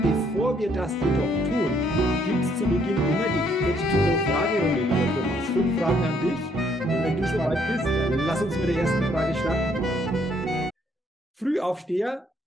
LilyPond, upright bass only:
\new Staff \with { instrumentName = "Upright bass" } { \clef bass \time 3/4 \key e \minor \tempo 4 = 185 d,16. r8 r32 d,16. r8 r32 d,16. r8 r32 | c,16. r8 r32 g,,16. r8 r32 c,16. r16 gis,,32 a,,32 ais,,32 | b,,16. r8 r32 fis,,16. r8 r32 b,,16. r8 r32 | d,16. r8 r32 a,,16. r8 r32 d,16. r16 e,,32 f,,32 fis,,32 |
g,,16. r8 r32 d,16. r8 r32 g,,16. r8 r32 | fis,,16. r8 r32 cis,16. r8 r32 fis,,16. r8 r32 | b,,16. r8 r32 fis,,16. r8 r32 b,,16. r8 r32 | e,4 b,,4 e,4 |
c,4 g,,4 c,4 | c,4 c,4 c,4 | b,,4 fis,,4 b,,4 | }